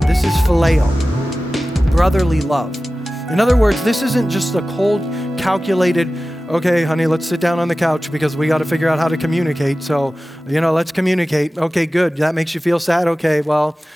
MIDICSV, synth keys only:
0, 0, Header, 1, 2, 480
1, 0, Start_track
1, 0, Tempo, 434783
1, 741, Time_signature, 4, 2, 24, 8
1, 14686, End_track
2, 0, Start_track
2, 0, Title_t, "Synth keys"
2, 0, Program_c, 0, 88
2, 0, Control_c, 0, 64, 127
2, 0, Note_on_c, 0, 50, 58
2, 22, Note_on_c, 0, 57, 54
2, 51, Note_on_c, 0, 66, 64
2, 683, Note_on_c, 0, 49, 86
2, 727, Note_off_c, 0, 50, 0
2, 741, Note_on_c, 0, 59, 73
2, 742, Note_off_c, 0, 57, 0
2, 755, Control_c, 0, 64, 0
2, 756, Note_off_c, 0, 66, 0
2, 799, Note_on_c, 0, 64, 89
2, 958, Control_c, 0, 64, 127
2, 3380, Note_on_c, 0, 80, 68
2, 3604, Note_off_c, 0, 80, 0
2, 3621, Note_on_c, 0, 78, 72
2, 3844, Note_off_c, 0, 78, 0
2, 3860, Note_on_c, 0, 76, 74
2, 4084, Note_off_c, 0, 76, 0
2, 4100, Note_on_c, 0, 73, 78
2, 4324, Note_off_c, 0, 73, 0
2, 4341, Note_on_c, 0, 71, 70
2, 4508, Note_off_c, 0, 49, 0
2, 4523, Note_on_c, 0, 49, 85
2, 4537, Note_off_c, 0, 59, 0
2, 4564, Note_off_c, 0, 71, 0
2, 4566, Note_off_c, 0, 64, 0
2, 4582, Note_on_c, 0, 59, 79
2, 4640, Note_on_c, 0, 64, 91
2, 6518, Control_c, 0, 64, 0
2, 8348, Note_off_c, 0, 49, 0
2, 8377, Note_off_c, 0, 59, 0
2, 8406, Note_off_c, 0, 64, 0
2, 14686, End_track
0, 0, End_of_file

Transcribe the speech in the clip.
This is phileo, brotherly love. In other words, this isn't just a cold, calculated, okay, honey, let's sit down on the couch because we got to figure out how to communicate. So, you know, let's communicate. Okay, good. That makes you feel sad. Okay, well,